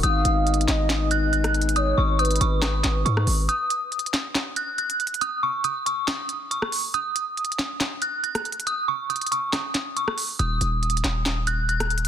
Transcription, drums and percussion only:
0.03 closed hi-hat medium
0.25 closed hi-hat loud
0.47 closed hi-hat soft
0.54 closed hi-hat medium
0.61 closed hi-hat medium
0.68 snare medium
0.68 clap medium
0.68 closed hi-hat medium
0.90 snare loud
0.90 clap medium
0.90 closed hi-hat medium
1.11 closed hi-hat medium
1.33 closed hi-hat soft
1.44 cross-stick medium
1.44 closed hi-hat medium
1.54 closed hi-hat soft
1.62 closed hi-hat medium
1.69 closed hi-hat medium
1.76 closed hi-hat medium
2.19 closed hi-hat soft
2.25 closed hi-hat medium
2.31 closed hi-hat medium
2.36 closed hi-hat medium
2.41 closed hi-hat medium
2.62 cross-stick medium
2.62 snare loud
2.62 clap medium
2.62 closed hi-hat medium
2.84 snare medium
2.84 clap medium
2.84 closed hi-hat medium
3.06 closed hi-hat medium
3.17 cross-stick medium
3.27 open hi-hat medium
3.49 closed hi-hat medium
3.70 closed hi-hat medium
3.92 closed hi-hat soft
3.99 closed hi-hat medium
4.06 closed hi-hat medium
4.14 snare loud
4.14 clap medium
4.14 closed hi-hat medium
4.35 snare loud
4.35 clap medium
4.35 closed hi-hat medium
4.56 closed hi-hat medium
4.78 closed hi-hat soft
4.90 closed hi-hat medium
5.00 closed hi-hat soft
5.07 closed hi-hat medium
5.14 closed hi-hat medium
5.21 closed hi-hat medium
5.64 closed hi-hat medium
5.86 closed hi-hat medium
6.08 snare loud
6.08 clap medium
6.08 closed hi-hat medium
6.29 closed hi-hat medium
6.51 closed hi-hat medium
6.62 cross-stick medium
6.72 open hi-hat medium
6.94 closed hi-hat medium
7.16 closed hi-hat medium
7.37 closed hi-hat soft
7.45 closed hi-hat medium
7.52 closed hi-hat medium
7.59 snare medium
7.59 clap medium
7.59 closed hi-hat medium
7.80 snare loud
7.80 clap medium
7.80 closed hi-hat medium
8.02 closed hi-hat medium
8.24 closed hi-hat soft
8.35 cross-stick medium
8.35 closed hi-hat medium
8.45 closed hi-hat soft
8.52 closed hi-hat medium
8.60 closed hi-hat medium
8.67 closed hi-hat medium
9.10 closed hi-hat soft
9.16 closed hi-hat medium
9.21 closed hi-hat medium
9.27 closed hi-hat medium
9.32 closed hi-hat medium
9.53 cross-stick medium
9.53 snare loud
9.53 clap medium
9.53 closed hi-hat medium
9.74 snare medium
9.74 clap medium
9.74 closed hi-hat medium
9.97 closed hi-hat medium
10.08 cross-stick medium
10.18 open hi-hat medium
10.39 closed hi-hat medium
10.61 closed hi-hat medium
10.83 closed hi-hat soft
10.90 closed hi-hat medium
10.97 closed hi-hat medium
11.04 snare medium
11.04 clap medium
11.04 closed hi-hat medium
11.26 snare loud
11.26 clap medium
11.26 closed hi-hat medium
11.47 closed hi-hat medium
11.69 closed hi-hat soft
11.80 cross-stick medium
11.80 closed hi-hat medium
11.90 closed hi-hat soft
11.98 closed hi-hat medium

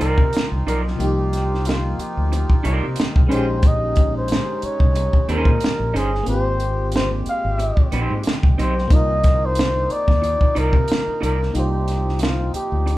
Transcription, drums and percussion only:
0.01 closed hi-hat medium
0.18 kick medium
0.33 snare loud
0.33 closed hi-hat medium
0.68 closed hi-hat medium
0.88 snare soft
1.00 closed hi-hat medium
1.33 snare soft
1.33 closed hi-hat medium
1.54 snare soft
1.65 closed hi-hat medium
1.69 snare loud
2.00 closed hi-hat medium
2.33 closed hi-hat medium
2.50 kick medium
2.65 closed hi-hat medium
2.96 snare loud
2.96 closed hi-hat medium
3.16 kick loud
3.31 closed hi-hat medium
3.63 kick loud
3.63 closed hi-hat medium
3.96 kick medium
3.96 closed hi-hat medium
4.28 closed hi-hat medium
4.32 snare loud
4.62 closed hi-hat medium
4.80 kick medium
4.95 closed hi-hat medium
5.13 kick medium
5.29 closed hi-hat medium
5.45 kick medium
5.60 snare loud
5.60 closed hi-hat medium
5.96 closed hi-hat medium
6.15 snare soft
6.26 closed hi-hat medium
6.60 closed hi-hat medium
6.92 closed hi-hat medium
6.96 snare loud
7.26 closed hi-hat medium
7.59 closed hi-hat medium
7.77 kick medium
7.92 closed hi-hat medium
8.23 snare loud
8.23 closed hi-hat medium
8.43 kick medium
8.59 closed hi-hat medium
8.78 snare soft
8.90 kick loud
8.90 closed hi-hat medium
9.24 kick medium
9.24 snare soft
9.24 closed hi-hat medium
9.55 closed hi-hat medium
9.59 snare loud
9.90 closed hi-hat medium
10.08 kick medium
10.08 snare soft
10.24 closed hi-hat medium
10.41 kick medium
10.56 closed hi-hat medium
10.73 kick medium
10.88 snare loud
10.88 closed hi-hat medium
11.23 closed hi-hat medium
11.43 snare soft
11.55 closed hi-hat medium
11.88 snare soft
11.88 closed hi-hat medium
12.09 snare soft
12.19 closed hi-hat medium
12.23 snare loud
12.54 closed hi-hat medium
12.87 closed hi-hat medium

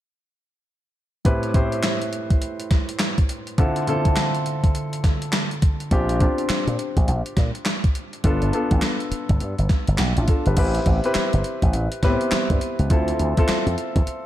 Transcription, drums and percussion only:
1.25 kick loud
1.25 closed hi-hat medium
1.43 closed hi-hat medium
1.54 kick medium
1.54 closed hi-hat medium
1.72 closed hi-hat medium
1.83 snare loud
1.83 clap medium
1.83 closed hi-hat medium
2.02 closed hi-hat soft
2.13 closed hi-hat medium
2.30 kick medium
2.30 closed hi-hat soft
2.42 closed hi-hat medium
2.60 closed hi-hat medium
2.71 kick medium
2.71 snare medium
2.71 closed hi-hat medium
2.89 closed hi-hat medium
2.99 snare loud
2.99 clap medium
2.99 closed hi-hat medium
3.18 kick medium
3.18 closed hi-hat soft
3.29 closed hi-hat medium
3.47 closed hi-hat soft
3.58 kick loud
3.58 closed hi-hat medium
3.76 closed hi-hat medium
3.87 closed hi-hat medium
4.05 kick medium
4.05 closed hi-hat medium
4.16 snare loud
4.16 clap medium
4.16 closed hi-hat medium
4.35 closed hi-hat medium
4.46 closed hi-hat medium
4.64 kick medium
4.64 closed hi-hat medium
4.75 closed hi-hat medium
4.93 closed hi-hat medium
5.04 kick medium
5.04 snare medium
5.04 closed hi-hat medium
5.22 closed hi-hat medium
5.32 snare loud
5.32 clap medium
5.32 closed hi-hat medium
5.51 closed hi-hat soft
5.62 kick medium
5.62 closed hi-hat medium
5.80 closed hi-hat soft
5.91 kick loud
5.91 closed hi-hat medium
6.09 closed hi-hat medium
6.20 kick medium
6.20 closed hi-hat medium
6.38 closed hi-hat medium
6.49 snare loud
6.49 clap medium
6.49 closed hi-hat medium
6.68 closed hi-hat medium
6.79 closed hi-hat medium
6.97 kick medium
6.97 closed hi-hat medium
7.08 closed hi-hat medium
7.26 closed hi-hat medium
7.37 kick medium
7.37 snare medium
7.37 closed hi-hat medium
7.55 closed hi-hat medium
7.65 snare loud
7.65 clap medium
7.65 closed hi-hat medium
7.84 kick medium
7.84 closed hi-hat soft
7.95 closed hi-hat medium
8.13 closed hi-hat soft
8.24 kick loud
8.24 closed hi-hat medium
8.42 closed hi-hat medium
8.53 closed hi-hat medium
8.71 kick loud
8.71 closed hi-hat medium
8.82 snare loud
8.82 clap medium
8.82 closed hi-hat medium
9.00 closed hi-hat medium
9.12 closed hi-hat medium
9.29 kick medium
9.29 closed hi-hat medium
9.40 closed hi-hat medium
9.59 closed hi-hat medium
9.69 kick medium
9.69 snare medium
9.69 closed hi-hat medium
9.87 closed hi-hat medium
9.98 snare loud
9.98 clap loud
9.98 closed hi-hat medium
10.17 closed hi-hat medium
10.28 kick medium
10.28 closed hi-hat medium
10.46 closed hi-hat soft
10.57 kick loud
10.57 closed hi-hat medium
10.57 crash medium
10.75 closed hi-hat medium
10.86 kick medium
10.86 closed hi-hat medium
11.04 closed hi-hat medium
11.14 snare loud
11.14 clap medium
11.14 closed hi-hat medium
11.33 closed hi-hat medium
11.44 closed hi-hat medium
11.62 kick medium
11.62 closed hi-hat medium
11.73 closed hi-hat medium
11.92 closed hi-hat medium
12.03 kick medium
12.03 snare medium
12.03 closed hi-hat medium
12.21 closed hi-hat medium
12.31 snare loud
12.31 clap medium
12.31 closed hi-hat medium
12.50 kick medium
12.50 closed hi-hat medium
12.61 closed hi-hat medium
12.79 closed hi-hat soft
12.90 kick loud
12.90 closed hi-hat medium
13.08 closed hi-hat medium
13.19 closed hi-hat medium
13.37 kick medium
13.37 closed hi-hat medium
13.48 snare loud
13.48 clap medium
13.48 closed hi-hat medium
13.67 closed hi-hat soft
13.78 closed hi-hat medium
13.96 kick medium
13.96 closed hi-hat medium
14.07 closed hi-hat medium

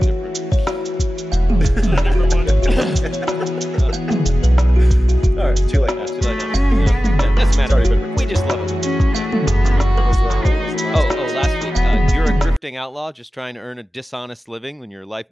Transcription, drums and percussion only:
0.02 kick loud
0.02 shaker soft
0.35 shaker medium
0.52 kick loud
0.52 shaker soft
0.67 snare medium
0.67 shaker soft
0.85 shaker soft
0.99 kick medium
0.99 shaker medium
1.18 shaker soft
1.33 shaker soft
1.50 mid tom medium
1.65 kick medium
1.65 shaker medium
1.83 mid tom medium
1.83 shaker soft
1.98 snare loud
1.98 shaker soft
2.31 shaker medium
2.48 shaker soft
2.63 shaker soft
2.81 mid tom medium
2.81 shaker soft
2.95 kick medium
2.95 shaker medium
3.14 shaker soft
3.28 snare loud
3.28 shaker soft
3.46 shaker soft
3.61 shaker medium
3.78 kick medium
3.78 shaker soft
3.94 shaker soft
4.11 mid tom medium
4.11 shaker soft
4.26 shaker medium
4.44 shaker soft
4.58 snare loud
4.58 shaker soft
4.91 kick loud
4.91 shaker medium
5.09 shaker soft
5.23 kick loud
5.23 shaker soft
5.57 shaker medium
5.74 kick loud
5.74 shaker soft
5.89 snare loud
5.89 shaker soft
6.07 shaker soft
6.21 kick medium
6.21 shaker medium
6.40 darbuka ka medium
6.40 shaker soft
6.55 shaker soft
6.72 mid tom medium
6.87 kick loud
6.87 shaker medium
7.04 mid tom medium
7.04 shaker soft
7.19 snare medium
7.19 shaker soft
7.37 darbuka tek medium
7.53 shaker medium
7.70 shaker soft
7.85 shaker soft
8.17 kick medium
8.17 shaker medium
8.35 darbuka dum medium
8.35 shaker soft
8.50 snare loud
8.50 shaker soft
8.68 shaker soft
8.83 shaker medium
9.00 kick loud
9.00 darbuka ka medium
9.00 shaker soft
9.16 shaker soft
9.32 mid tom medium
9.47 darbuka ka soft
9.47 darbuka dum medium
9.47 shaker medium
9.65 darbuka ka medium
9.65 darbuka tek medium
9.65 shaker soft
9.80 snare medium
9.80 shaker soft
9.98 darbuka ka soft
9.98 darbuka tek medium
10.13 kick loud
10.13 shaker medium
10.30 darbuka ka medium
10.30 darbuka tek medium
10.30 shaker soft
10.45 kick loud
10.45 shaker soft
10.78 shaker medium
10.95 kick loud
10.95 shaker soft
11.10 snare loud
11.10 shaker soft
11.29 shaker soft
11.43 kick medium
11.43 shaker medium
11.61 darbuka ka medium
11.61 shaker soft
11.76 shaker soft
11.93 mid tom medium
12.08 kick loud
12.08 shaker medium
12.26 mid tom medium
12.26 shaker soft
12.41 snare medium
12.41 shaker soft

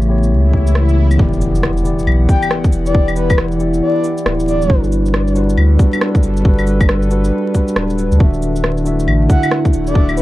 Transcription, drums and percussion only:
0.02 shaker soft
0.23 shaker medium
0.53 kick medium
0.67 shaker medium
0.75 cross-stick loud
0.89 shaker soft
1.11 claves soft
1.11 shaker medium
1.19 kick loud
1.33 shaker soft
1.41 cabasa medium
1.55 shaker medium
1.63 cross-stick loud
1.77 shaker soft
1.85 cabasa medium
1.99 shaker medium
2.07 claves medium
2.29 kick loud
2.29 cabasa medium
2.43 claves medium
2.43 shaker medium
2.51 cross-stick loud
2.64 kick loud
2.64 shaker soft
2.72 cabasa medium
2.86 shaker medium
2.95 kick loud
3.08 claves medium
3.08 shaker soft
3.16 cabasa medium
3.30 kick loud
3.30 claves medium
3.30 shaker medium
3.38 cross-stick loud
3.52 shaker soft
3.60 cabasa medium
3.74 shaker medium
4.04 cabasa medium
4.18 shaker medium
4.26 cross-stick loud
4.40 shaker soft
4.48 cabasa medium
4.62 shaker medium
4.70 kick loud
4.84 shaker soft
4.92 cabasa medium
5.06 shaker medium
5.14 cross-stick loud
5.28 shaker soft
5.36 cabasa medium
5.49 shaker medium
5.57 claves medium
5.79 kick loud
5.79 cabasa medium
5.93 claves medium
5.93 shaker medium
6.01 cross-stick loud
6.15 kick loud
6.15 shaker soft
6.23 cabasa medium
6.37 shaker medium
6.45 kick loud
6.59 claves soft
6.59 shaker soft
6.67 cabasa medium
6.81 kick loud
6.81 claves medium
6.81 shaker medium
6.89 cross-stick loud
7.02 shaker soft
7.11 cabasa medium
7.24 shaker medium
7.54 kick medium
7.54 cabasa medium
7.68 shaker medium
7.76 cross-stick loud
7.90 shaker soft
7.98 cabasa medium
8.12 shaker medium
8.20 kick loud
8.34 shaker soft
8.42 cabasa medium
8.56 shaker medium
8.64 cross-stick loud
8.77 shaker soft
8.86 cabasa medium
9.00 shaker medium
9.08 claves medium
9.30 kick loud
9.30 cabasa medium
9.43 claves medium
9.43 shaker medium
9.51 cross-stick loud
9.65 kick loud
9.65 shaker soft
9.73 cabasa medium
9.87 shaker medium
9.95 kick loud
10.09 claves medium
10.09 shaker soft
10.17 cabasa medium

